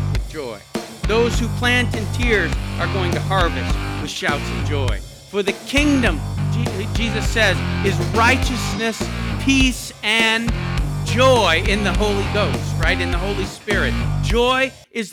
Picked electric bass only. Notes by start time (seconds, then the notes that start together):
Already playing: G1
1.05 F1
1.34 G1
1.64 G1
1.95 G1
2.22 C2
2.53 G1
2.84 F1
3.14 G1
3.41 F2
3.70 G1
4.03 muted picked electric bass stroke
4.32 A#1
4.62 G1
5.77 F1
6.07 G1
6.36 G1
6.68 G1
6.95 C2
7.25 G1
7.56 F1
7.85 G1
8.14 F2
8.43 G1
8.73 muted picked electric bass stroke
9.01 A#1
9.29 G1
10.49 F1
10.78 G1
11.09 G1
11.39 G1
11.66 C2
11.95 G1
12.25 F1
12.55 G1
12.83 F2
13.13 G1
13.43 muted picked electric bass stroke
13.73 A#1
14.01 G1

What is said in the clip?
with joy. Those who plant in tears are going to harvest with shouts of joy. For the kingdom, Jesus says, is righteousness, peace, and joy in the Holy Ghost, right? In the Holy Spirit. Joy is